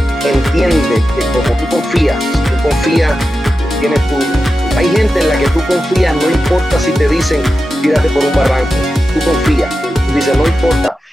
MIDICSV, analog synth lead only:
0, 0, Header, 1, 2, 480
1, 0, Start_track
1, 0, Tempo, 500000
1, 1880, Time_signature, 4, 2, 24, 8
1, 10444, End_track
2, 0, Start_track
2, 0, Title_t, "Analog synth lead"
2, 0, Program_c, 0, 81
2, 0, Note_on_c, 0, 77, 103
2, 407, Note_off_c, 0, 77, 0
2, 441, Note_on_c, 0, 77, 103
2, 681, Note_on_c, 0, 73, 90
2, 696, Note_off_c, 0, 77, 0
2, 915, Note_off_c, 0, 73, 0
2, 921, Note_on_c, 0, 73, 95
2, 1367, Note_off_c, 0, 73, 0
2, 1401, Note_on_c, 0, 77, 99
2, 1739, Note_off_c, 0, 77, 0
2, 1882, Note_on_c, 0, 77, 110
2, 2327, Note_off_c, 0, 77, 0
2, 2360, Note_on_c, 0, 77, 108
2, 2599, Note_on_c, 0, 80, 111
2, 2614, Note_off_c, 0, 77, 0
2, 3560, Note_off_c, 0, 80, 0
2, 3800, Note_on_c, 0, 78, 122
2, 4246, Note_off_c, 0, 78, 0
2, 4280, Note_on_c, 0, 78, 115
2, 4520, Note_on_c, 0, 73, 99
2, 4534, Note_off_c, 0, 78, 0
2, 4755, Note_off_c, 0, 73, 0
2, 4760, Note_on_c, 0, 73, 101
2, 5241, Note_on_c, 0, 77, 100
2, 5255, Note_off_c, 0, 73, 0
2, 5605, Note_off_c, 0, 77, 0
2, 5721, Note_on_c, 0, 78, 111
2, 6167, Note_off_c, 0, 78, 0
2, 6201, Note_on_c, 0, 78, 109
2, 6439, Note_on_c, 0, 73, 98
2, 6454, Note_off_c, 0, 78, 0
2, 6919, Note_on_c, 0, 75, 88
2, 6934, Note_off_c, 0, 73, 0
2, 7400, Note_off_c, 0, 75, 0
2, 7640, Note_on_c, 0, 78, 115
2, 8087, Note_off_c, 0, 78, 0
2, 8119, Note_on_c, 0, 78, 113
2, 8343, Note_off_c, 0, 78, 0
2, 8362, Note_on_c, 0, 73, 97
2, 8469, Note_off_c, 0, 73, 0
2, 8601, Note_on_c, 0, 73, 100
2, 9079, Note_on_c, 0, 77, 109
2, 9094, Note_off_c, 0, 73, 0
2, 9444, Note_off_c, 0, 77, 0
2, 9559, Note_on_c, 0, 78, 112
2, 10006, Note_off_c, 0, 78, 0
2, 10040, Note_on_c, 0, 78, 109
2, 10444, Note_off_c, 0, 78, 0
2, 10444, End_track
0, 0, End_of_file